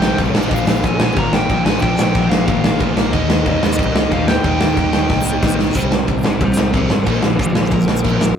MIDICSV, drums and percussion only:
0, 0, Header, 1, 2, 480
1, 0, Start_track
1, 0, Tempo, 327869
1, 748, Time_signature, 4, 2, 24, 8
1, 12224, End_track
2, 0, Start_track
2, 0, Title_t, "Drums"
2, 31, Note_on_c, 9, 38, 113
2, 177, Note_off_c, 9, 38, 0
2, 270, Note_on_c, 9, 36, 113
2, 276, Note_on_c, 9, 49, 69
2, 417, Note_off_c, 9, 36, 0
2, 423, Note_off_c, 9, 49, 0
2, 509, Note_on_c, 9, 38, 112
2, 656, Note_off_c, 9, 38, 0
2, 743, Note_on_c, 9, 49, 64
2, 749, Note_on_c, 9, 36, 113
2, 890, Note_off_c, 9, 49, 0
2, 895, Note_off_c, 9, 36, 0
2, 986, Note_on_c, 9, 38, 124
2, 1132, Note_off_c, 9, 38, 0
2, 1228, Note_on_c, 9, 49, 65
2, 1229, Note_on_c, 9, 36, 118
2, 1375, Note_off_c, 9, 36, 0
2, 1375, Note_off_c, 9, 49, 0
2, 1460, Note_on_c, 9, 38, 126
2, 1606, Note_off_c, 9, 38, 0
2, 1702, Note_on_c, 9, 49, 63
2, 1710, Note_on_c, 9, 36, 116
2, 1848, Note_off_c, 9, 49, 0
2, 1856, Note_off_c, 9, 36, 0
2, 1947, Note_on_c, 9, 38, 112
2, 2093, Note_off_c, 9, 38, 0
2, 2191, Note_on_c, 9, 36, 115
2, 2191, Note_on_c, 9, 49, 63
2, 2337, Note_off_c, 9, 36, 0
2, 2338, Note_off_c, 9, 49, 0
2, 2429, Note_on_c, 9, 38, 117
2, 2576, Note_off_c, 9, 38, 0
2, 2669, Note_on_c, 9, 49, 62
2, 2670, Note_on_c, 9, 36, 113
2, 2816, Note_off_c, 9, 36, 0
2, 2816, Note_off_c, 9, 49, 0
2, 2914, Note_on_c, 9, 38, 127
2, 3060, Note_off_c, 9, 38, 0
2, 3148, Note_on_c, 9, 36, 122
2, 3148, Note_on_c, 9, 49, 68
2, 3294, Note_off_c, 9, 36, 0
2, 3294, Note_off_c, 9, 49, 0
2, 3390, Note_on_c, 9, 38, 121
2, 3536, Note_off_c, 9, 38, 0
2, 3627, Note_on_c, 9, 49, 70
2, 3629, Note_on_c, 9, 36, 122
2, 3774, Note_off_c, 9, 49, 0
2, 3775, Note_off_c, 9, 36, 0
2, 3867, Note_on_c, 9, 38, 121
2, 4014, Note_off_c, 9, 38, 0
2, 4105, Note_on_c, 9, 36, 113
2, 4105, Note_on_c, 9, 49, 71
2, 4251, Note_off_c, 9, 49, 0
2, 4252, Note_off_c, 9, 36, 0
2, 4347, Note_on_c, 9, 38, 114
2, 4494, Note_off_c, 9, 38, 0
2, 4585, Note_on_c, 9, 36, 116
2, 4586, Note_on_c, 9, 49, 70
2, 4732, Note_off_c, 9, 36, 0
2, 4732, Note_off_c, 9, 49, 0
2, 4829, Note_on_c, 9, 38, 127
2, 4975, Note_off_c, 9, 38, 0
2, 5063, Note_on_c, 9, 49, 65
2, 5066, Note_on_c, 9, 36, 115
2, 5209, Note_off_c, 9, 49, 0
2, 5212, Note_off_c, 9, 36, 0
2, 5313, Note_on_c, 9, 38, 119
2, 5459, Note_off_c, 9, 38, 0
2, 5547, Note_on_c, 9, 36, 120
2, 5549, Note_on_c, 9, 49, 64
2, 5693, Note_off_c, 9, 36, 0
2, 5696, Note_off_c, 9, 49, 0
2, 5791, Note_on_c, 9, 38, 126
2, 5938, Note_off_c, 9, 38, 0
2, 6026, Note_on_c, 9, 36, 113
2, 6027, Note_on_c, 9, 49, 66
2, 6172, Note_off_c, 9, 36, 0
2, 6173, Note_off_c, 9, 49, 0
2, 6267, Note_on_c, 9, 38, 123
2, 6413, Note_off_c, 9, 38, 0
2, 6503, Note_on_c, 9, 49, 62
2, 6505, Note_on_c, 9, 36, 118
2, 6649, Note_off_c, 9, 49, 0
2, 6652, Note_off_c, 9, 36, 0
2, 6744, Note_on_c, 9, 38, 125
2, 6891, Note_off_c, 9, 38, 0
2, 6984, Note_on_c, 9, 36, 113
2, 6986, Note_on_c, 9, 49, 69
2, 7130, Note_off_c, 9, 36, 0
2, 7133, Note_off_c, 9, 49, 0
2, 7219, Note_on_c, 9, 38, 117
2, 7366, Note_off_c, 9, 38, 0
2, 7464, Note_on_c, 9, 36, 123
2, 7466, Note_on_c, 9, 38, 71
2, 7610, Note_off_c, 9, 36, 0
2, 7612, Note_off_c, 9, 38, 0
2, 7945, Note_on_c, 9, 36, 119
2, 7947, Note_on_c, 9, 38, 95
2, 8091, Note_off_c, 9, 36, 0
2, 8094, Note_off_c, 9, 38, 0
2, 8183, Note_on_c, 9, 38, 99
2, 8330, Note_off_c, 9, 38, 0
2, 8420, Note_on_c, 9, 51, 70
2, 8422, Note_on_c, 9, 36, 109
2, 8566, Note_off_c, 9, 51, 0
2, 8569, Note_off_c, 9, 36, 0
2, 8665, Note_on_c, 9, 38, 121
2, 8812, Note_off_c, 9, 38, 0
2, 8903, Note_on_c, 9, 36, 105
2, 8904, Note_on_c, 9, 51, 75
2, 9049, Note_off_c, 9, 36, 0
2, 9050, Note_off_c, 9, 51, 0
2, 9142, Note_on_c, 9, 38, 112
2, 9288, Note_off_c, 9, 38, 0
2, 9378, Note_on_c, 9, 51, 66
2, 9382, Note_on_c, 9, 36, 118
2, 9524, Note_off_c, 9, 51, 0
2, 9528, Note_off_c, 9, 36, 0
2, 9622, Note_on_c, 9, 38, 111
2, 9769, Note_off_c, 9, 38, 0
2, 9864, Note_on_c, 9, 36, 112
2, 9864, Note_on_c, 9, 51, 74
2, 10010, Note_off_c, 9, 36, 0
2, 10010, Note_off_c, 9, 51, 0
2, 10101, Note_on_c, 9, 38, 106
2, 10248, Note_off_c, 9, 38, 0
2, 10345, Note_on_c, 9, 36, 116
2, 10345, Note_on_c, 9, 51, 72
2, 10491, Note_off_c, 9, 36, 0
2, 10492, Note_off_c, 9, 51, 0
2, 10579, Note_on_c, 9, 38, 119
2, 10725, Note_off_c, 9, 38, 0
2, 10822, Note_on_c, 9, 51, 74
2, 10824, Note_on_c, 9, 36, 116
2, 10968, Note_off_c, 9, 51, 0
2, 10970, Note_off_c, 9, 36, 0
2, 11059, Note_on_c, 9, 38, 111
2, 11205, Note_off_c, 9, 38, 0
2, 11291, Note_on_c, 9, 51, 81
2, 11301, Note_on_c, 9, 36, 108
2, 11438, Note_off_c, 9, 51, 0
2, 11447, Note_off_c, 9, 36, 0
2, 11535, Note_on_c, 9, 38, 110
2, 11681, Note_off_c, 9, 38, 0
2, 11774, Note_on_c, 9, 51, 76
2, 11782, Note_on_c, 9, 36, 111
2, 11920, Note_off_c, 9, 51, 0
2, 11929, Note_off_c, 9, 36, 0
2, 12021, Note_on_c, 9, 38, 107
2, 12167, Note_off_c, 9, 38, 0
2, 12224, End_track
0, 0, End_of_file